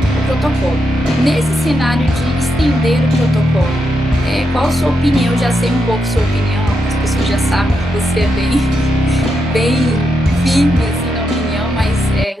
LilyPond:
<<
  \new Staff \with { instrumentName = "Distorted electric guitar" } { \clef bass \time 4/4 \key c \minor \tempo 4 = 59 <c, g, c>4 <ees, bes, ees>4 <f, c f>8 <ees, bes, ees>4 <c, g, c>8 | <f, c f>4 <bes, f bes>4 <g, d g>8 <c, g, c>4 <f, c f>8 | <c, g, c>4 <ees, bes, ees>4 <f, c f>8 <ees, bes, ees>4 <c, g, c>8 | }
  \new Staff \with { instrumentName = "Distorted electric guitar" } { \clef bass \time 4/4 \key c \minor <c, g, c>4 <ees, bes, ees>4 <f, c f>8 <ees, bes, ees>4 <c, g, c>8 | <f, c f>4 <bes, f bes>4 <g, d g>8 <c, g, c>4 <f, c f>8 | <c, g, c>4 <ees, bes, ees>4 <f, c f>8 <ees, bes, ees>4 <c, g, c>8 | }
  \new Staff \with { instrumentName = "Overdriven electric guitar" } { \clef bass \time 4/4 \key c \minor <c, g, c>4 <ees, bes, ees>4 <f, c f>8 <ees, bes, ees>4 <c, g, c>8 | <f, c f>4 <bes, f bes>4 <g, d g>8 <c, g, c>4 <f, c f>8 | <c, g, c>4 <ees, bes, ees>4 <f, c f>8 <ees, bes, ees>4 <c, g, c>8 | }
  \new Staff \with { instrumentName = "Fingered electric bass" } { \clef bass \time 4/4 \key c \minor c,,4 ees,,4 f,,8 ees,,4 c,,8 | f,,4 bes,,4 g,,8 c,,4 f,,8 | c,,4 ees,,4 f,,8 ees,,4 c,,8 | }
  \new DrumStaff \with { instrumentName = "Drums" } \drummode { \time 4/4 <cymc bd>8 cymc8 <cymc sn>8 cymc8 <cymc bd>8 <cymc bd>8 <cymc sn>8 <cymc bd>8 | <cymc bd>8 cymc8 <cymc sn>8 cymc8 <cymc bd>8 <cymc bd>8 <cymc sn>8 <cymc bd>8 | <cymc bd>8 cymc8 <cymc sn>8 cymc8 <cymc bd>8 <cymc bd>8 <cymc sn>8 <cymc bd>8 | }
>>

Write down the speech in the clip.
o protocolo. Nesse cenário de estender o protocolo, é, qual a sua opinião? Já sei um pouco sua opinião, algumas pessoas já sabem que você é bem, bem firme assim na opinião, mas é,